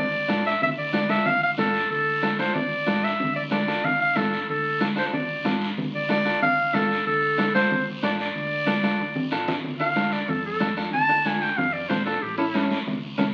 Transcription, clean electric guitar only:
0.28 0.51 D4 medium
0.28 0.52 F4 medium
0.28 0.52 A4 medium
0.93 0.99 D4 medium
0.93 0.99 F4 medium
0.93 0.99 A4 medium
1.09 1.27 D4 medium
1.09 1.27 F4 medium
1.09 1.27 A4 medium
1.58 1.81 D4 medium
1.58 1.81 F4 medium
1.58 1.81 A4 medium
2.23 2.28 D4 medium
2.23 2.29 F4 medium
2.23 2.29 A4 medium
2.39 2.56 D4 medium
2.39 2.56 F4 medium
2.39 2.56 A4 medium
2.86 3.10 D4 medium
2.86 3.10 F4 medium
2.86 3.10 A4 medium
3.51 3.57 D4 medium
3.51 3.57 F4 medium
3.51 3.58 A4 medium
3.67 3.85 D4 medium
3.67 3.85 F4 medium
3.67 3.85 A4 medium
4.16 4.39 D4 medium
4.16 4.39 F4 medium
4.16 4.39 A4 medium
4.81 4.87 D4 medium
4.81 4.87 F4 medium
4.81 4.87 A4 medium
4.96 5.13 D4 medium
4.96 5.14 F4 medium
4.96 5.14 A4 medium
5.45 5.68 D4 medium
5.45 5.68 F4 medium
5.45 5.68 A4 medium
6.09 6.15 D4 medium
6.09 6.15 F4 medium
6.09 6.16 A4 medium
6.25 6.43 D4 medium
6.25 6.43 F4 medium
6.25 6.43 A4 medium
6.73 6.97 D4 medium
6.73 6.97 F4 medium
6.73 6.97 A4 medium
7.38 7.44 D4 medium
7.38 7.44 F4 medium
7.38 7.45 A4 medium
7.55 7.72 D4 medium
7.55 7.72 F4 medium
7.55 7.72 A4 medium
8.03 8.26 D4 medium
8.03 8.26 F4 medium
8.03 8.26 A4 medium
8.67 8.73 D4 medium
8.67 8.73 F4 medium
8.67 8.73 A4 medium
8.83 9.01 D4 medium
8.83 9.01 F4 medium
8.83 9.01 A4 medium
9.32 9.55 D4 medium
9.32 9.55 F4 medium
9.32 9.55 A4 medium
9.80 9.86 D4 medium
9.80 9.86 F4 medium
9.80 9.86 A4 medium
9.96 10.19 D4 medium
9.96 10.19 F4 medium
9.96 10.19 A4 medium
10.60 10.67 D4 medium
10.60 10.67 F4 medium
10.60 10.67 A4 medium
10.77 10.89 D4 medium
10.77 10.89 F4 medium
10.77 10.89 A4 medium
11.09 11.15 D4 medium
11.09 11.15 F4 medium
11.09 11.16 A4 medium
11.25 11.48 D4 medium
11.25 11.49 F4 medium
11.25 11.49 A4 medium
11.90 11.96 D4 medium
11.90 11.96 F4 medium
11.90 11.96 A4 medium
12.06 12.18 D4 medium
12.06 12.18 F4 medium
12.06 12.18 A4 medium
12.38 12.44 C#4 medium
12.38 12.44 E4 medium
12.38 12.44 A4 medium
12.54 12.77 C#4 medium
12.54 12.77 E4 medium
12.54 12.78 A4 medium
13.18 13.24 C#4 medium
13.18 13.25 E4 medium
13.18 13.25 A4 medium

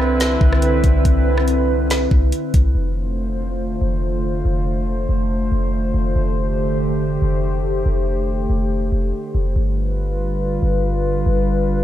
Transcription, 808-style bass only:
0.00 0.37 C2 loud
0.41 0.82 C2 loud
0.84 1.04 C2 loud
1.05 2.07 C2 loud
2.11 2.32 C2 loud
2.54 2.74 C2 loud
2.75 3.78 F1 loud
3.81 4.43 F1 medium
4.45 5.07 F1 loud
5.09 5.50 F1 loud
5.52 5.93 F1 loud
5.94 6.15 F1 loud
6.16 7.18 F1 loud
7.22 7.83 F1 loud
7.86 8.47 F1 loud
8.50 8.91 F1 loud
8.92 9.13 F1 loud
9.35 9.55 F1 loud
9.56 10.58 G1 loud
10.62 11.24 G1 medium
11.26 11.83 G1 loud

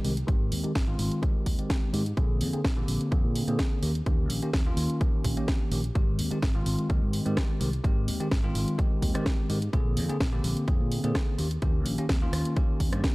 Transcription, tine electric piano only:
0.04 0.12 D#3 medium
0.04 0.12 G#3 medium
0.04 0.12 C4 medium
0.04 0.13 G4 medium
0.27 0.61 D#3 loud
0.27 0.61 G#3 medium
0.27 0.61 C4 medium
0.27 0.61 G4 loud
0.63 0.71 D#3 medium
0.63 0.71 G#3 medium
0.63 0.71 C4 medium
0.63 0.71 G4 medium
0.87 1.20 D#3 medium
0.87 1.20 G#3 medium
0.87 1.20 C4 medium
0.87 1.20 F4 loud
1.22 1.56 D#3 medium
1.22 1.56 G#3 medium
1.22 1.56 C4 medium
1.22 1.56 G4 medium
1.58 1.91 D#3 medium
1.58 1.91 G#3 medium
1.58 1.91 C4 medium
1.58 1.91 G4 medium
1.93 2.01 D#3 medium
1.93 2.01 G#3 medium
1.93 2.01 C4 medium
1.93 2.02 G4 medium
2.17 2.50 D3 medium
2.17 2.50 A#3 medium
2.17 2.50 C4 medium
2.17 2.51 G#4 loud
2.53 2.60 D3 medium
2.53 2.60 A#3 medium
2.53 2.60 C4 medium
2.53 2.60 G#4 medium
2.76 3.09 D3 loud
2.76 3.09 A#3 medium
2.76 3.09 C4 medium
2.76 3.09 G4 loud
3.11 3.45 D3 medium
3.11 3.45 A#3 medium
3.11 3.45 C4 medium
3.11 3.45 G#4 loud
3.48 3.80 D3 medium
3.48 3.80 A#3 medium
3.48 3.80 C4 medium
3.48 3.80 G#4 medium
3.82 3.90 D#3 medium
3.82 3.90 A#3 medium
3.82 3.91 C#4 medium
3.82 3.91 G4 medium
4.06 4.39 D#3 medium
4.06 4.39 A#3 medium
4.06 4.40 C#4 medium
4.06 4.40 G4 loud
4.42 4.49 D#3 medium
4.42 4.49 A#3 medium
4.42 4.50 C#4 medium
4.42 4.50 G4 medium
4.66 4.98 D#3 loud
4.66 4.98 A#3 medium
4.66 4.98 C#4 medium
4.66 4.98 F4 loud
5.01 5.34 D#3 medium
5.01 5.34 A#3 medium
5.01 5.34 C#4 medium
5.01 5.34 G4 loud
5.37 5.69 D#3 medium
5.37 5.69 A#3 medium
5.37 5.69 C#4 medium
5.37 5.69 G4 medium
5.72 5.79 D#3 medium
5.72 5.80 A#3 medium
5.72 5.80 C#4 medium
5.72 5.80 G4 medium
5.95 6.28 D#3 medium
5.95 6.28 G#3 medium
5.95 6.28 C4 medium
5.95 6.29 G4 loud
6.31 6.38 D#3 medium
6.31 6.38 G#3 medium
6.31 6.38 C4 medium
6.31 6.38 G4 medium
6.55 6.87 D#3 loud
6.55 6.87 G#3 medium
6.55 6.87 C4 medium
6.55 6.87 F4 loud
6.90 7.23 D#3 medium
6.90 7.23 G#3 medium
6.90 7.23 C4 medium
6.90 7.23 G4 medium
7.25 7.58 D#3 medium
7.25 7.58 G#3 medium
7.25 7.58 C4 medium
7.25 7.58 G4 medium
7.60 7.68 D#3 medium
7.60 7.68 G#3 medium
7.60 7.68 C4 medium
7.60 7.68 G4 medium
7.84 8.17 D#3 medium
7.84 8.17 G#3 medium
7.84 8.17 C4 medium
7.84 8.17 G4 loud
8.20 8.27 D#3 medium
8.20 8.27 G#3 medium
8.20 8.27 C4 medium
8.20 8.28 G4 medium
8.43 8.76 D#3 loud
8.43 8.76 G#3 medium
8.43 8.76 C4 medium
8.43 8.76 F4 loud
8.78 9.11 D#3 medium
8.78 9.12 G#3 medium
8.78 9.12 C4 medium
8.78 9.12 G4 loud
9.14 9.47 D#3 medium
9.14 9.47 G#3 medium
9.14 9.47 C4 medium
9.14 9.47 G4 medium
9.49 9.57 D#3 medium
9.49 9.57 G#3 medium
9.49 9.57 C4 medium
9.49 9.58 G4 medium
9.73 10.06 D3 loud
9.73 10.06 A#3 medium
9.73 10.06 C4 medium
9.73 10.07 G#4 loud
10.09 10.16 D3 medium
10.09 10.16 A#3 medium
10.09 10.16 C4 medium
10.09 10.16 G#4 medium
10.32 10.65 D3 medium
10.32 10.65 A#3 medium
10.32 10.65 C4 medium
10.32 10.65 G4 loud
10.68 11.01 D3 medium
10.68 11.01 A#3 medium
10.68 11.01 C4 medium
10.68 11.01 G#4 loud
11.04 11.36 D3 medium
11.04 11.36 A#3 medium
11.04 11.36 C4 medium
11.04 11.36 G#4 medium
11.38 11.46 D#3 medium
11.38 11.46 A#3 medium
11.38 11.47 C#4 medium
11.38 11.47 G4 medium
11.62 11.95 D#3 loud
11.62 11.95 A#3 medium
11.62 11.95 C#4 medium
11.62 11.96 G4 loud
11.98 12.05 D#3 medium
11.98 12.05 A#3 medium
11.98 12.05 C#4 medium
11.98 12.06 G4 medium
12.22 12.54 D#3 medium
12.22 12.54 A#3 medium
12.22 12.54 C#4 medium
12.22 12.54 F4 loud
12.56 12.90 D#3 medium
12.56 12.90 A#3 medium
12.56 12.90 C#4 medium
12.56 12.90 G4 loud
12.93 13.15 D#3 medium
12.93 13.15 A#3 medium
12.93 13.15 C#4 medium
12.93 13.15 G4 medium

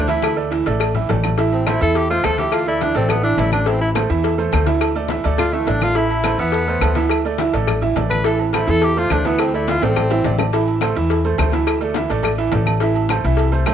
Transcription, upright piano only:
0.08 0.32 E3 medium
0.08 0.32 E4 medium
0.08 0.32 E5 medium
0.36 0.49 A3 medium
0.36 0.49 A4 medium
0.36 0.49 D5 medium
0.51 0.63 E3 medium
0.51 0.63 E4 medium
0.51 0.64 E5 medium
0.66 0.90 A3 medium
0.66 0.90 A4 medium
0.66 0.90 D5 medium
0.95 1.06 E3 medium
0.95 1.07 E4 medium
0.95 1.07 E5 medium
1.09 1.33 A3 medium
1.09 1.33 A4 medium
1.09 1.33 D5 medium
1.38 1.61 E3 medium
1.38 1.61 E4 medium
1.38 1.62 E5 medium
1.67 1.78 A3 medium
1.67 1.79 A4 medium
1.67 1.79 C5 medium
1.80 2.04 E3 medium
1.80 2.04 E4 loud
1.80 2.04 E5 loud
2.10 2.21 A3 medium
2.10 2.22 A4 medium
2.10 2.22 C5 medium
2.24 2.36 A3 medium
2.24 2.36 A4 medium
2.24 2.36 C5 medium
2.38 2.62 E3 medium
2.38 2.62 E4 medium
2.38 2.62 E5 medium
2.67 2.78 A3 medium
2.67 2.79 A4 medium
2.67 2.79 D5 medium
2.81 2.93 E3 medium
2.81 2.93 E4 medium
2.81 2.93 E5 medium
2.95 3.19 A3 medium
2.95 3.19 A4 medium
2.95 3.19 D5 medium
3.23 3.35 E3 medium
3.23 3.35 E4 medium
3.23 3.36 E5 medium
3.38 3.62 A3 medium
3.38 3.62 A4 medium
3.38 3.62 D5 medium
3.67 3.90 E3 medium
3.67 3.90 E4 medium
3.67 3.91 E5 medium
3.95 4.07 A3 medium
3.95 4.07 A4 medium
3.95 4.07 C5 medium
4.09 4.33 E3 medium
4.09 4.33 E4 medium
4.09 4.33 E5 loud
4.38 4.50 A3 medium
4.38 4.50 A4 medium
4.38 4.50 C5 medium
4.53 4.65 A3 medium
4.53 4.65 A4 medium
4.53 4.65 C5 medium
4.66 4.90 E3 medium
4.66 4.90 E4 medium
4.66 4.91 E5 medium
4.95 5.07 A3 medium
4.95 5.07 A4 medium
4.95 5.08 D5 medium
5.10 5.22 E3 medium
5.10 5.22 E4 medium
5.10 5.22 E5 medium
5.24 5.48 A3 medium
5.24 5.48 A4 medium
5.24 5.48 D5 medium
5.53 5.65 E3 medium
5.53 5.65 E4 medium
5.53 5.65 E5 medium
5.67 5.91 A3 medium
5.67 5.91 A4 medium
5.67 5.91 D5 medium
5.95 6.19 E3 medium
5.95 6.19 E4 medium
5.95 6.20 E5 medium
6.23 6.36 A3 medium
6.23 6.36 A4 medium
6.23 6.36 C5 medium
6.38 6.62 E3 medium
6.38 6.62 E4 medium
6.38 6.63 E5 medium
6.67 6.79 A3 medium
6.67 6.79 A4 medium
6.67 6.80 C5 medium
6.81 6.93 A3 medium
6.81 6.94 A4 medium
6.81 6.94 C5 medium
6.96 7.20 E3 medium
6.96 7.20 E4 medium
6.96 7.20 E5 medium
7.25 7.37 A3 medium
7.25 7.37 A4 medium
7.25 7.37 D5 medium
7.39 7.51 E3 medium
7.39 7.51 E4 medium
7.39 7.51 E5 medium
7.53 7.77 A3 medium
7.53 7.77 A4 medium
7.53 7.77 D5 medium
7.81 7.93 E3 medium
7.81 7.94 E4 medium
7.81 7.94 E5 medium
7.96 8.20 A3 medium
7.96 8.20 A4 medium
7.96 8.20 D5 medium
8.24 8.48 E3 medium
8.24 8.48 E4 medium
8.24 8.48 E5 medium
8.53 8.65 A3 medium
8.53 8.65 A4 medium
8.53 8.65 C5 medium
8.67 8.91 E3 medium
8.67 8.91 E4 loud
8.67 8.91 E5 medium
8.96 9.08 A3 medium
8.96 9.08 A4 medium
8.96 9.08 C5 medium
9.11 9.22 A3 medium
9.11 9.22 A4 medium
9.11 9.23 C5 medium
9.25 9.49 E3 loud
9.25 9.49 E4 medium
9.25 9.49 E5 medium
9.54 9.65 A3 medium
9.54 9.65 A4 medium
9.54 9.66 D5 medium
9.68 9.80 E3 medium
9.68 9.80 E4 medium
9.68 9.80 E5 medium
9.83 10.06 A3 medium
9.83 10.06 A4 medium
9.83 10.06 D5 medium
10.11 10.22 E3 medium
10.11 10.22 E4 medium
10.11 10.23 E5 medium
10.25 10.48 A3 medium
10.25 10.48 A4 medium
10.25 10.48 D5 medium
10.53 10.77 E3 medium
10.53 10.77 E4 medium
10.53 10.77 E5 medium
10.82 10.93 A3 medium
10.82 10.94 A4 medium
10.82 10.94 C5 medium
10.96 11.19 E3 medium
10.96 11.20 E4 medium
10.96 11.20 E5 loud
11.25 11.36 A3 medium
11.25 11.36 A4 medium
11.25 11.37 C5 medium
11.38 11.50 A3 medium
11.38 11.50 A4 medium
11.38 11.50 C5 medium
11.53 11.76 E3 medium
11.53 11.77 E4 medium
11.53 11.77 E5 medium
11.81 11.93 A3 medium
11.81 11.93 A4 medium
11.81 11.93 D5 medium
11.95 12.07 E3 medium
11.95 12.07 E4 medium
11.95 12.08 E5 medium
12.10 12.33 A3 medium
12.10 12.33 A4 medium
12.10 12.34 D5 medium
12.38 12.50 E3 medium
12.38 12.50 E4 medium
12.38 12.50 E5 medium
12.52 12.75 A3 medium
12.52 12.76 A4 medium
12.52 12.76 D5 medium
12.81 13.04 E3 medium
12.81 13.05 E4 medium
12.81 13.05 E5 medium
13.10 13.22 A3 medium
13.10 13.22 A4 medium
13.10 13.22 C5 medium
13.25 13.48 E3 loud
13.25 13.48 E4 medium
13.25 13.48 E5 loud
13.52 13.64 A3 medium
13.52 13.64 A4 medium
13.52 13.64 C5 medium
13.66 13.73 A3 medium
13.66 13.73 A4 medium
13.66 13.73 C5 medium

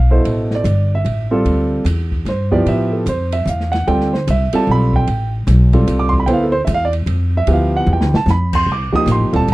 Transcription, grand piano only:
0.00 0.23 F5 medium
0.11 0.63 B2 medium
0.11 0.63 E4 medium
0.11 0.63 A4 medium
0.11 0.63 C5 medium
0.55 0.91 D5 medium
0.95 1.44 E5 medium
1.31 1.83 G3 medium
1.31 1.83 C4 medium
1.31 1.83 F4 medium
1.31 1.84 A4 medium
2.29 2.53 C5 medium
2.51 3.03 F3 medium
2.51 3.03 B3 medium
2.51 3.04 E4 medium
2.51 3.04 G4 medium
2.51 2.66 D5 medium
2.68 2.92 E5 medium
2.92 3.06 A4 medium
3.09 3.33 C5 medium
3.33 3.47 E5 medium
3.49 3.73 F5 medium
3.72 3.86 F#5 medium
3.87 4.10 G3 medium
3.87 4.10 C4 medium
3.87 4.10 F4 medium
3.87 4.10 A4 medium
3.87 4.12 G5 medium
4.13 4.27 C5 medium
4.30 4.54 E5 medium
4.53 5.05 G3 medium
4.53 5.04 C4 medium
4.53 5.05 F4 medium
4.53 5.05 A4 medium
4.53 4.68 A5 medium
4.71 4.94 B5 loud
4.96 5.32 G5 medium
5.73 6.25 G3 medium
5.73 6.25 C4 medium
5.73 6.25 F4 medium
5.73 6.25 A4 medium
5.99 6.12 D6 medium
6.09 6.12 C6 medium
6.20 6.25 B5 medium
6.26 6.50 B3 medium
6.26 6.51 E4 medium
6.26 6.42 A4 medium
6.26 6.51 C5 medium
6.26 6.29 G5 medium
6.33 6.43 F5 medium
6.44 6.54 A4 medium
6.52 6.60 C5 medium
6.65 6.69 E5 medium
6.74 6.83 F5 loud
6.85 6.91 D5 medium
7.37 7.49 E5 medium
7.47 8.08 F3 medium
7.47 8.08 B3 medium
7.47 8.08 E4 medium
7.47 8.08 G4 medium
7.53 7.75 F5 medium
7.77 7.89 F#5 medium
7.93 8.15 G5 medium
8.16 8.29 A5 loud
8.30 8.54 B5 medium
8.55 8.68 C6 loud
8.72 8.95 D6 medium
8.92 9.30 F3 medium
8.92 9.30 A#3 medium
8.92 9.30 D#4 medium
8.92 9.30 G4 medium
8.92 9.08 D#6 loud
9.12 9.34 C6 medium
9.33 9.46 G3 medium
9.33 9.46 C4 medium
9.33 9.46 F4 medium
9.33 9.46 A4 medium
9.33 9.48 A5 loud

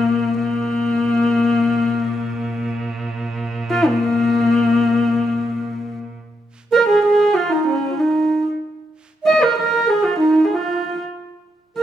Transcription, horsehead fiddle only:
0.00 0.37 A#3 loud
0.38 2.72 A#3 medium
3.71 3.89 F4 medium
3.87 5.96 A#3 loud
6.73 6.87 A#4 medium
6.88 7.03 G#4 medium
7.05 7.38 G#4 medium
7.36 7.53 F4 medium
7.52 7.66 D#4 medium
7.67 8.01 C#4 medium
7.99 8.46 D#4 medium
9.27 9.45 D#5 medium
9.43 9.58 A#4 medium
9.59 9.91 A#4 medium
9.89 10.06 G#4 medium
10.04 10.19 F4 medium
10.19 10.46 D#4 medium
10.44 10.56 G#4 medium
10.54 11.00 F4 medium
11.78 11.82 A#4 medium

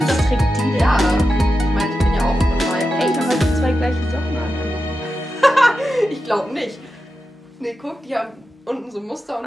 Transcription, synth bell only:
0.00 0.15 A#5 medium
0.00 0.15 A#6 medium
0.19 0.35 G#5 loud
0.19 0.35 G#6 medium
0.39 0.55 A#5 medium
0.39 0.55 A#6 medium
0.59 0.75 B5 medium
0.59 0.76 B6 medium
0.79 0.95 A#5 medium
0.79 0.96 A#6 medium
1.00 1.28 B5 medium
1.00 1.28 B6 medium
1.30 1.38 G#5 medium
1.30 1.38 G#6 medium
1.40 1.78 A#5 medium
1.40 1.78 A#6 medium
1.80 1.96 B5 loud
1.80 1.96 B6 medium
2.00 2.16 G#5 medium
2.00 2.17 G#6 medium
2.21 2.36 A#5 medium
2.21 2.37 A#6 medium
2.41 2.56 B5 medium
2.41 2.57 B6 medium
2.61 2.89 B5 medium
2.61 2.90 B6 medium
2.91 2.99 G#5 medium
2.91 2.99 G#6 medium
3.01 3.17 G#5 medium
3.01 3.17 G#6 medium
3.41 4.58 F#6 medium

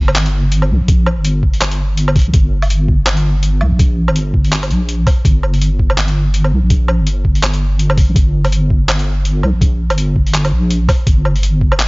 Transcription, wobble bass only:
0.00 0.72 G1 loud
0.70 0.80 C2 loud
0.81 1.19 A#1 medium
1.17 2.28 G1 medium
2.26 2.33 A#1 medium
2.34 3.63 G1 loud
3.61 3.71 C2 loud
3.72 4.10 A#1 medium
4.08 4.72 G1 medium
4.71 5.06 A#1 medium
5.25 6.54 G1 loud
6.52 6.62 C2 loud
6.63 7.01 A#1 medium
6.99 8.10 G1 medium
8.08 8.15 A#1 medium
8.16 9.45 G1 loud
9.43 9.53 C2 loud
9.54 9.91 A#1 medium
9.90 10.54 G1 medium
10.52 10.88 A#1 loud
11.07 11.87 G1 loud

